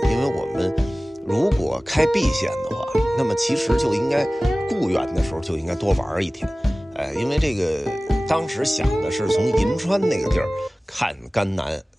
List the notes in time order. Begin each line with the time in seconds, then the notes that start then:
Already playing: E4 A#4
0.02 C3 G4, kick
0.55 E4
0.78 G3, kick
1.29 A#4
1.51 C3, kick
1.99 A#4
2.22 G3 C5, kick
2.71 C5
2.95 C3 A#4, kick
3.49 E4
3.69 G3 A#4, kick
4.17 G4
4.41 C3 G4, kick
4.95 E4
5.18 G3, kick
5.69 E4
5.91 C3, kick
6.42 E4
6.64 G3, kick
7.15 A#4
7.38 F3, kick
7.86 G4
8.10 A3 G4, kick
8.61 D#4
8.81 A4, kick
8.85 C3
9.29 A4
9.34 D#4
9.53 C5
9.57 A3, kick
10.02 A4
10.26 C5
10.31 F3, kick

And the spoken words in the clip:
因为我们 如果开 B 线的话，那么其实就应该 雇员的时候就应该多玩一天。哎，因为这个当时想的是从银川那个地儿看甘南